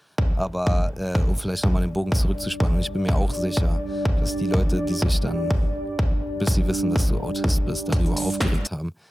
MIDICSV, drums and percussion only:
0, 0, Header, 1, 2, 480
1, 0, Start_track
1, 0, Tempo, 483871
1, 182, Time_signature, 4, 2, 24, 8
1, 8602, End_track
2, 0, Start_track
2, 0, Title_t, "Drums"
2, 181, Note_on_c, 9, 36, 113
2, 280, Note_off_c, 9, 36, 0
2, 661, Note_on_c, 9, 36, 111
2, 761, Note_off_c, 9, 36, 0
2, 1141, Note_on_c, 9, 36, 111
2, 1241, Note_off_c, 9, 36, 0
2, 1622, Note_on_c, 9, 36, 108
2, 1721, Note_off_c, 9, 36, 0
2, 2102, Note_on_c, 9, 36, 120
2, 2201, Note_off_c, 9, 36, 0
2, 2582, Note_on_c, 9, 36, 121
2, 2681, Note_off_c, 9, 36, 0
2, 3062, Note_on_c, 9, 36, 115
2, 3161, Note_off_c, 9, 36, 0
2, 3542, Note_on_c, 9, 36, 116
2, 3641, Note_off_c, 9, 36, 0
2, 4021, Note_on_c, 9, 36, 118
2, 4121, Note_off_c, 9, 36, 0
2, 4501, Note_on_c, 9, 36, 121
2, 4601, Note_off_c, 9, 36, 0
2, 4981, Note_on_c, 9, 36, 121
2, 5081, Note_off_c, 9, 36, 0
2, 5461, Note_on_c, 9, 36, 116
2, 5561, Note_off_c, 9, 36, 0
2, 5941, Note_on_c, 9, 36, 117
2, 6040, Note_off_c, 9, 36, 0
2, 6421, Note_on_c, 9, 36, 123
2, 6520, Note_off_c, 9, 36, 0
2, 6901, Note_on_c, 9, 36, 119
2, 7000, Note_off_c, 9, 36, 0
2, 7381, Note_on_c, 9, 36, 119
2, 7480, Note_off_c, 9, 36, 0
2, 7861, Note_on_c, 9, 36, 116
2, 7861, Note_on_c, 9, 42, 59
2, 7861, Note_on_c, 9, 54, 84
2, 7960, Note_off_c, 9, 36, 0
2, 7960, Note_off_c, 9, 42, 0
2, 7960, Note_off_c, 9, 54, 0
2, 7995, Note_on_c, 9, 42, 33
2, 8094, Note_off_c, 9, 42, 0
2, 8101, Note_on_c, 9, 46, 102
2, 8101, Note_on_c, 9, 54, 67
2, 8200, Note_off_c, 9, 46, 0
2, 8200, Note_off_c, 9, 54, 0
2, 8235, Note_on_c, 9, 42, 48
2, 8334, Note_off_c, 9, 42, 0
2, 8338, Note_on_c, 9, 38, 103
2, 8341, Note_off_c, 9, 38, 0
2, 8341, Note_on_c, 9, 36, 117
2, 8341, Note_on_c, 9, 38, 110
2, 8341, Note_on_c, 9, 42, 58
2, 8341, Note_on_c, 9, 54, 85
2, 8440, Note_off_c, 9, 36, 0
2, 8440, Note_off_c, 9, 38, 0
2, 8440, Note_off_c, 9, 42, 0
2, 8440, Note_off_c, 9, 54, 0
2, 8474, Note_on_c, 9, 42, 32
2, 8573, Note_off_c, 9, 42, 0
2, 8602, End_track
0, 0, End_of_file